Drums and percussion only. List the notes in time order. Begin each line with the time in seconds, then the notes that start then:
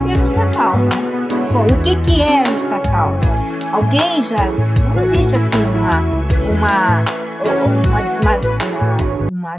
0.15 kick, closed hi-hat
0.53 closed hi-hat
0.92 clap, closed hi-hat
1.30 closed hi-hat
1.69 kick, closed hi-hat
2.07 kick, closed hi-hat
2.28 closed hi-hat
2.46 clap, closed hi-hat
2.84 kick, closed hi-hat
3.23 kick, closed hi-hat
3.61 closed hi-hat
3.99 clap, closed hi-hat
4.38 kick, closed hi-hat
4.76 kick, closed hi-hat
5.15 kick, closed hi-hat
5.35 closed hi-hat
5.53 clap, closed hi-hat
5.92 closed hi-hat
6.30 kick, closed hi-hat
6.69 closed hi-hat
7.07 clap, closed hi-hat
7.45 closed hi-hat
7.84 kick, closed hi-hat
8.22 kick, closed hi-hat
8.42 closed hi-hat
8.61 clap, closed hi-hat
8.99 kick, closed hi-hat